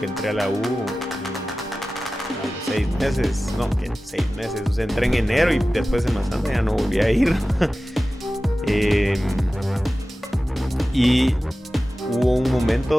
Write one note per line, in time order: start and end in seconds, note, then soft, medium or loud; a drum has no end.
0.00 2.26 G3 medium
0.00 2.26 C4 medium
0.00 2.30 D4 medium
0.00 2.30 G4 medium
0.00 2.26 A#4 loud
0.00 2.30 A#4 medium
0.00 2.30 G5 medium
0.08 closed hi-hat soft
0.17 clap medium
0.17 open hi-hat loud
0.17 tambourine medium
0.31 closed hi-hat soft
0.41 snare loud
0.41 clap medium
0.41 closed hi-hat medium
0.41 tambourine medium
0.55 snare soft
0.55 closed hi-hat medium
0.64 0.83 G4 medium
0.64 clap medium
0.64 open hi-hat loud
0.64 tambourine medium
0.78 closed hi-hat soft
0.88 0.97 A#4 medium
0.88 clap medium
0.88 closed hi-hat medium
0.88 tambourine medium
1.02 1.08 A#4 medium
1.02 clap medium
1.02 closed hi-hat soft
1.12 clap medium
1.12 open hi-hat loud
1.12 tambourine medium
1.25 snare medium
1.25 clap medium
1.25 closed hi-hat soft
1.35 snare loud
1.35 clap loud
1.35 closed hi-hat medium
1.35 tambourine medium
1.49 clap medium
1.49 closed hi-hat soft
1.59 snare loud
1.59 clap loud
1.59 open hi-hat loud
1.59 tambourine medium
1.73 clap medium
1.73 closed hi-hat soft
1.83 snare loud
1.83 clap loud
1.83 closed hi-hat medium
1.83 tambourine medium
1.83 reverse cymbal medium
1.89 clap medium
1.96 clap medium
1.96 closed hi-hat medium
2.01 clap medium
2.06 clap loud
2.06 open hi-hat loud
2.13 clap medium
2.20 clap medium
2.20 closed hi-hat soft
2.25 clap loud
2.30 snare medium
2.44 snare medium
2.67 snare medium
2.77 2.99 G1 medium
2.77 12.93 G3 medium
2.77 6.51 D4 medium
2.77 10.29 A#4 loud
2.77 kick loud
2.77 tambourine medium
2.77 impact medium
2.77 shaker medium
2.91 closed hi-hat soft
2.91 shaker soft
3.00 3.12 G1 medium
3.00 snare medium
3.00 open hi-hat loud
3.00 tambourine medium
3.15 3.46 G1 loud
3.15 closed hi-hat medium
3.15 shaker medium
3.24 kick loud
3.24 snare loud
3.24 tambourine medium
3.24 shaker medium
3.38 closed hi-hat medium
3.38 shaker soft
3.48 3.70 G1 loud
3.48 cross-stick medium
3.48 snare medium
3.48 open hi-hat loud
3.48 tambourine medium
3.61 snare soft
3.61 closed hi-hat medium
3.61 shaker medium
3.72 3.83 G#1 loud
3.72 kick loud
3.72 tambourine medium
3.72 shaker medium
3.85 3.94 A#1 medium
3.85 closed hi-hat medium
3.85 shaker soft
3.95 open hi-hat loud
3.95 tambourine medium
4.09 closed hi-hat medium
4.09 shaker medium
4.18 kick loud
4.18 snare loud
4.18 tambourine medium
4.18 shaker medium
4.33 snare soft
4.33 shaker soft
4.43 4.61 G4 medium
4.43 open hi-hat loud
4.43 tambourine medium
4.56 closed hi-hat medium
4.56 shaker medium
4.66 kick loud
4.66 tambourine medium
4.66 shaker medium
4.80 closed hi-hat soft
4.80 shaker soft
4.89 5.01 G1 medium
4.89 snare medium
4.89 open hi-hat loud
4.89 tambourine medium
5.03 5.25 G1 loud
5.03 snare soft
5.03 closed hi-hat medium
5.03 shaker medium
5.13 kick loud
5.13 snare loud
5.13 tambourine medium
5.13 shaker medium
5.27 5.35 G2 loud
5.27 closed hi-hat soft
5.27 closed hi-hat medium
5.27 shaker soft
5.36 5.72 G1 medium
5.36 5.72 F4 medium
5.36 open hi-hat loud
5.36 tambourine medium
5.51 snare medium
5.51 closed hi-hat medium
5.51 shaker medium
5.60 kick loud
5.60 tambourine medium
5.60 shaker medium
5.74 5.83 A#1 medium
5.74 5.81 C4 loud
5.74 closed hi-hat medium
5.74 closed hi-hat soft
5.74 shaker soft
5.84 5.93 C4 medium
5.84 open hi-hat loud
5.84 tambourine medium
5.98 kick medium
5.98 closed hi-hat medium
5.98 shaker medium
6.07 6.30 G1 loud
6.07 kick loud
6.07 snare loud
6.07 tambourine medium
6.07 shaker medium
6.21 snare medium
6.21 shaker soft
6.31 6.54 G1 medium
6.31 open hi-hat loud
6.31 tambourine medium
6.45 cross-stick medium
6.45 snare soft
6.45 closed hi-hat medium
6.45 shaker medium
6.54 6.77 G1 loud
6.54 10.29 C4 medium
6.54 kick loud
6.54 tambourine medium
6.54 shaker medium
6.69 closed hi-hat soft
6.69 shaker soft
6.78 6.90 G1 medium
6.78 snare medium
6.78 open hi-hat loud
6.78 tambourine medium
6.93 7.24 G1 loud
6.93 closed hi-hat medium
6.93 shaker medium
7.02 kick loud
7.02 snare loud
7.02 tambourine loud
7.02 shaker medium
7.16 closed hi-hat soft
7.16 shaker soft
7.26 7.48 G1 loud
7.26 cross-stick medium
7.26 snare medium
7.26 open hi-hat loud
7.26 tambourine medium
7.40 snare soft
7.40 closed hi-hat medium
7.40 shaker medium
7.50 7.61 G#1 loud
7.50 kick loud
7.50 tambourine medium
7.50 shaker medium
7.63 7.72 A#1 medium
7.63 closed hi-hat medium
7.63 shaker soft
7.73 open hi-hat loud
7.73 tambourine medium
7.87 closed hi-hat medium
7.87 shaker medium
7.96 kick loud
7.96 snare loud
7.96 tambourine medium
7.96 shaker medium
8.11 snare soft
8.11 shaker soft
8.20 8.39 G4 medium
8.20 open hi-hat loud
8.20 tambourine medium
8.34 closed hi-hat medium
8.34 shaker medium
8.44 8.53 A#4 medium
8.44 kick loud
8.44 tambourine medium
8.44 shaker medium
8.58 8.64 A#4 medium
8.58 closed hi-hat soft
8.58 shaker soft
8.67 8.79 G1 medium
8.67 snare medium
8.67 open hi-hat loud
8.67 tambourine medium
8.82 9.03 G1 loud
8.82 snare medium
8.82 closed hi-hat medium
8.82 shaker medium
8.91 kick loud
8.91 snare loud
8.91 tambourine medium
8.91 shaker medium
9.05 9.13 G2 loud
9.05 closed hi-hat soft
9.05 closed hi-hat medium
9.05 shaker soft
9.15 9.50 G1 loud
9.15 open hi-hat loud
9.15 tambourine medium
9.29 snare soft
9.29 closed hi-hat medium
9.29 shaker medium
9.38 kick loud
9.38 tambourine medium
9.38 shaker medium
9.52 9.61 G2 medium
9.52 closed hi-hat soft
9.52 shaker soft
9.62 9.84 G2 loud
9.62 open hi-hat loud
9.62 tambourine medium
9.76 kick medium
9.76 closed hi-hat medium
9.76 shaker medium
9.85 kick loud
9.85 snare loud
9.85 tambourine loud
9.85 shaker medium
9.99 snare medium
9.99 closed hi-hat soft
9.99 shaker soft
10.09 open hi-hat loud
10.09 tambourine medium
10.23 cross-stick medium
10.23 snare soft
10.23 closed hi-hat medium
10.23 shaker medium
10.33 10.55 C2 loud
10.33 12.93 D#4 medium
10.33 12.93 C5 loud
10.33 kick loud
10.33 tambourine medium
10.33 shaker medium
10.47 closed hi-hat soft
10.47 shaker soft
10.56 10.68 C2 medium
10.56 snare medium
10.56 open hi-hat loud
10.56 tambourine medium
10.70 11.02 C2 loud
10.70 closed hi-hat medium
10.70 shaker medium
10.80 kick loud
10.80 snare loud
10.80 tambourine medium
10.80 shaker medium
10.94 closed hi-hat soft
10.94 shaker soft
11.04 11.26 C2 loud
11.04 cross-stick medium
11.04 snare medium
11.04 open hi-hat loud
11.04 tambourine medium
11.12 12.93 C5 medium
11.18 snare soft
11.18 closed hi-hat medium
11.18 shaker medium
11.28 11.39 D2 loud
11.28 kick loud
11.28 tambourine medium
11.28 shaker medium
11.41 11.50 D#2 medium
11.41 closed hi-hat medium
11.41 shaker soft
11.51 open hi-hat loud
11.51 tambourine medium
11.65 closed hi-hat medium
11.65 shaker medium
11.74 kick loud
11.74 snare loud
11.74 tambourine medium
11.74 shaker medium
11.89 snare soft
11.89 shaker soft
11.98 12.17 G4 medium
11.98 open hi-hat loud
11.98 tambourine medium
12.12 closed hi-hat medium
12.12 shaker medium
12.22 kick loud
12.22 tambourine medium
12.22 shaker medium
12.36 closed hi-hat soft
12.36 shaker soft
12.45 12.57 C2 medium
12.45 snare medium
12.45 open hi-hat loud
12.45 tambourine medium
12.59 12.81 C2 loud
12.59 snare soft
12.59 closed hi-hat medium
12.59 shaker medium
12.69 kick loud
12.69 snare loud
12.69 tambourine medium
12.69 shaker medium
12.83 12.91 C2 loud
12.83 closed hi-hat soft
12.83 closed hi-hat medium
12.83 shaker soft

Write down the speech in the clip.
que entré a la U, a los seis meses, no, que seis meses, o sea, entré en enero y después en Mazanda ya no volví a ir. Em, y hubo un momento